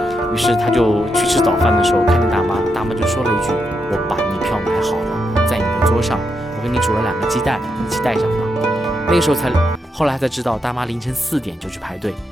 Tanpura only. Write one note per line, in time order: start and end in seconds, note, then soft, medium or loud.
0.00 2.15 D2 medium
0.00 0.35 A2 medium
0.00 0.96 D3 medium
0.35 2.74 A2 medium
0.96 1.56 D3 medium
1.56 3.34 D3 medium
2.15 4.52 D2 medium
2.75 5.13 A2 medium
3.34 3.94 D3 medium
3.94 5.71 D3 medium
4.53 7.60 D2 medium
5.13 5.82 A2 medium
5.71 6.41 D3 medium
5.82 8.19 A2 medium
6.41 7.01 D3 medium
7.01 8.78 D3 medium
7.61 9.75 D2 medium
8.19 9.75 A2 medium
8.78 9.38 D3 medium
9.38 9.75 D3 medium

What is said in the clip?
于是他就去吃早饭的时候看见大妈，大妈就说了一句：“我把你票买好了，在你的桌上，我给你煮了两个鸡蛋，一起带上吧。”那个时候才后来才知道，大妈凌晨四点就去排队。